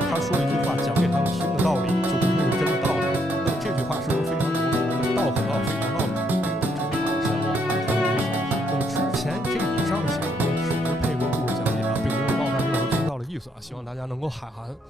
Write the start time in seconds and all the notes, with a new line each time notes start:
Already playing: G#2 G#3 D4
0.00 F#3 B3 D4 F#4 G#4 B4 D5, pandeiro
0.12 B3 B4 D5, pandeiro
0.17 G#4
0.32 C#3 G#3 B3 F4 B4 C#5 F5, pandeiro
0.48 G#3 B3 F4 B4 C#5 F5, pandeiro
0.62 muted cavaquinho stroke, pandeiro
0.77 B4 C#5 F5, pandeiro
0.95 G#2 F3 G#3 B3 F4, pandeiro
1.12 B4 C#5 F5, pandeiro
1.26 pandeiro
1.40 B4 C#5 F5, pandeiro
1.57 F#2 E3 F#3 A3 C#4 F#4 A4 C#5 E5, pandeiro
1.74 A4 C#5 E5, pandeiro
1.87 F#3 E4, muted cavaquinho stroke, pandeiro
2.02 A4 C#5 E5, pandeiro
2.20 C#3 E3 F#3 A3 C#4 F#4 A4 C#5 E5, pandeiro
2.37 E3 A3 C#4 A4 C#5 E5, pandeiro
2.51 E3 A3 C#4 F#4 A4 C#5 E5, pandeiro
2.65 A4 C#5 E5, pandeiro
2.83 F#2 C#3 F#4 A4 C#5 E5, pandeiro
3.01 E3 A3 C#4 A4 C#5 E5, pandeiro
3.14 E4, muted cavaquinho stroke, pandeiro
3.30 A4 C#5 E5, pandeiro
3.46 B2 C#3 E3 A3 C#4, pandeiro
3.64 A4 C#5 E5, pandeiro
3.78 pandeiro
3.91 A4 C#5 E5, pandeiro
4.09 E3 B3 D4 G4 B4 E5, pandeiro
4.27 G4 B4 E5, pandeiro
4.39 E3 E4, muted cavaquinho stroke, pandeiro
4.55 G4 B4 E5, pandeiro
4.72 B2 B3 D4 G4 B4 E5, pandeiro
4.88 G4 B4 E5, pandeiro
5.02 B3 D4 F#4 G4 B4 E5, pandeiro
5.17 E4 G4 B4 E5, pandeiro
5.35 A2 G3 C#4 E4 G4 A4 C#5 E5, pandeiro
5.51 G3 C#4 E4 A4 C#5 E5, pandeiro
5.65 muted cavaquinho stroke, pandeiro
5.81 A4 C#5 E5, pandeiro
5.98 A2 E3 G3 C#4 E4, pandeiro
6.14 A4 C#5 E5, pandeiro
6.29 F#3, pandeiro
6.43 E3 A4 C#5 E5, pandeiro
6.61 D3 F#3 A3 C#4 D4 A4 C#5 F#5, pandeiro
6.78 A4 C#5 F#5, pandeiro
6.91 D3 F#3 A3 C#4 E4, muted cavaquinho stroke, pandeiro
7.06 A4 C#5 F#5, pandeiro
7.24 A2 D3 F#3 A3 C#4 D4 A4 C#5 F#5, pandeiro
7.41 A4 C#5 F#5, pandeiro
7.54 D4 F#4 A4 C#5 F#5, pandeiro
7.69 F#3 A3 C#4 A4 C#5 F#5, pandeiro
7.87 A2 D3 D4 F#4 A4 C#5 F#5, pandeiro
8.04 A4 C#5 F#5, pandeiro
8.16 F#3 C#4, muted cavaquinho stroke, pandeiro
8.21 A3 C#4
8.31 A4 C#5 F#5, pandeiro
8.51 A2 C#3 F#3 A3 C#4, pandeiro
8.66 A4 C#5 F#5, pandeiro
8.81 pandeiro
8.95 F#3 A3 D4 A4 C#5 F#5, pandeiro
9.13 B2 D4 A4 B4 D5, pandeiro
9.30 A4 B4 D5, pandeiro
9.44 B3 F#4, muted cavaquinho stroke, pandeiro
9.59 F#3 A3 D4 E4 A4 B4 D5, pandeiro
9.76 F#2 D#3 D4 A4 B4 D5, pandeiro
9.93 A4 B4 D5, pandeiro
10.06 F#3 A3 D4 A4 B4 D5, pandeiro
10.21 B3 A4 B4 D5, pandeiro
10.39 E3 B3 D4 G#4 B4 E5, pandeiro
10.56 G#4 B4 E5, pandeiro
10.70 B3 D4 G#4, muted cavaquinho stroke, pandeiro
10.85 G#4 B4 E5, pandeiro
11.03 B2, pandeiro
11.19 B3 D4 G#4 B4 E5, pandeiro
11.33 pandeiro
11.48 F#3 C#4 E4 G#4 B4 E5, pandeiro
11.65 A2 F#4 A4 C#5 E5, pandeiro
11.82 A4 C#5 E5, pandeiro
11.95 A3 C#4, muted cavaquinho stroke, pandeiro
12.10 A4 C#5 E5, pandeiro
12.28 E3 F#3 A3 C#4 E4 F#4 A4 C#5 E5, pandeiro
12.45 A4 C#5 E5, pandeiro
12.58 F#3 C#4 E4 F#4 A4 C#5 E5, pandeiro
12.73 A4 C#5 E5, pandeiro
12.90 A2 E3 F#4 A4 C#5 E5, pandeiro